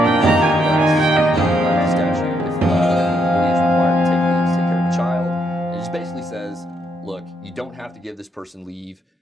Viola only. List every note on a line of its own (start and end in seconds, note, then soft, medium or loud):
0.05 0.23 G5 loud
0.24 0.42 A#5 loud
0.42 0.50 G#5 loud
0.61 0.79 G5 loud
0.79 0.97 G#5 loud
0.98 1.19 G5 loud
1.17 1.39 D#5 medium
1.38 2.19 F5 medium
2.62 5.96 F5 medium